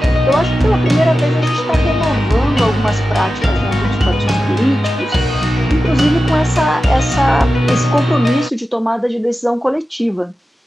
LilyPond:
<<
  \new Staff \with { instrumentName = "Clean electric guitar" } { \time 6/8 \key b \lydian \tempo 4. = 70 dis''2~ dis''8 r8 | dis''4. fis''4. | eis''4 fis''8 gis''4. | fis''4. fis''4. |
eis''4. dis''4 r8 | }
  \new Staff \with { instrumentName = "Clean electric guitar" } { \time 6/8 \key b \lydian ais'16 dis''16 fis'16 ais'8 b'16 cis''8 ais'8 dis''16 b'16 | ais'16 dis''16 fis'16 ais'8 b'16 cis''8 ais'8 dis''16 b'16 | ais'16 dis''16 fis'16 ais'8 b'16 cis''8 ais'8 dis''16 b'16 | ais'16 dis''16 fis'16 ais'8 b'16 cis''8 ais'8 dis''16 b'16 |
ais'16 dis''16 fis'16 ais'8 b'16 cis''8 ais'8 dis''16 b'16 | }
  \new Staff \with { instrumentName = "Overdriven electric guitar" } { \time 6/8 \key b \lydian <b, dis fis b dis'>8 <fis b dis'>8 <dis fis b dis'>8 <fis b dis'>8 <dis fis b dis'>8 <fis b dis'>8 | <gis, dis gis b dis'>8 <gis b dis'>8 <dis gis b dis'>8 <gis b dis'>8 <dis gis b dis'>8 <gis b dis'>8 | <gis, dis gis b dis'>8 <gis b dis'>8 <dis gis b dis'>8 <gis b dis'>8 <dis gis b dis'>8 <gis b dis'>8 | <b, dis fis b dis'>8 <fis b dis'>8 <dis fis b dis'>8 <fis b dis'>8 <dis fis b dis'>8 <fis b dis'>8 |
<b, dis fis b dis'>8 <fis b dis'>8 <dis fis b dis'>8 <fis b dis'>8 <dis fis b dis'>8 <fis b dis'>8 | }
  \new Staff \with { instrumentName = "Fingered electric bass" } { \clef bass \time 6/8 \key b \lydian b,,8 b,,8 b,2 | gis,,8 gis,,8 gis,,2 | gis,,8 gis,,8 gis,2 | b,,8 b,,8 b,,2 |
b,,8 b,,8 b,2 | }
  \new DrumStaff \with { instrumentName = "Drums" } \drummode { \time 6/8 <bd cymr>8 cymr8 <bd cymr>8 <cymr sn>8 cymr8 cymr8 | <bd cymr>8 cymr8 <bd cymr>8 <cymr sn>8 cymr8 cymr8 | <bd cymr>8 cymr8 <bd cymr>8 <cymr sn>8 cymr8 cymr8 | <cymc bd>8 cymr8 <bd cymr>8 <cymr sn>8 cymr8 cymr8 |
<bd cymr>8 cymr8 <bd cymr>8 <cymr sn>8 cymr8 cymr8 | }
>>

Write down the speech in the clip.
Eu acho que pela primeira vez a gente está renovando algumas práticas dentro dos partidos políticos inclusive com essa, essa, esse compromisso de tomada de decisão coletiva.